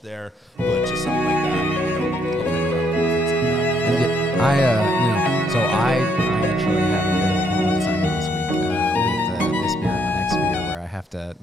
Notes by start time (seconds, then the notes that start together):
0.58 B1 D#3 F#4 B4
0.83 D#5
1.06 B3 D#4 F#4 G#5
1.43 F#5
1.53 F#2 D#5
1.76 C#5
1.99 B3 D#4 F#4 B4
2.12 A#4
2.22 B4
2.45 E2 E3 G#4 C#5
2.71 B4
2.95 B3 E4 G#4 E5
3.42 B2
3.88 B3 E4 G#4
4.34 F#2 F#4 C#5
4.58 E5
4.80 F#3 E4 F#4 A#5
5.16 G#5
5.26 C#3 E5
5.49 D#5
5.72 F#3 E4 F#4 C#5
5.86 B4
5.95 C#5
6.18 B1 D#3 D#5
6.42 C#5
6.66 F#3 D#4 F#4 F#5
7.12 F#2
7.58 F#3 D#4 F#4
7.80 E5
8.02 D#2 F#5
8.49 D#3 F#3 D#4 F#4
8.72 G#5
8.95 A#2 A#5
9.08 B5
9.18 A#5
9.40 D#3 F#3 D#4 F#4 C#6
9.53 B5
9.63 A#5
9.84 B1 G#5
10.31 D#3 F#3 D#4 F#4
10.53 F#5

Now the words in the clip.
there, but just something like that. You know, love playing around with little things like that. And Yeah. yeah. I, uh, you know, so I, I actually have a bit of a homework assignment this week uh, with uh, this beer and the next beer, where I have to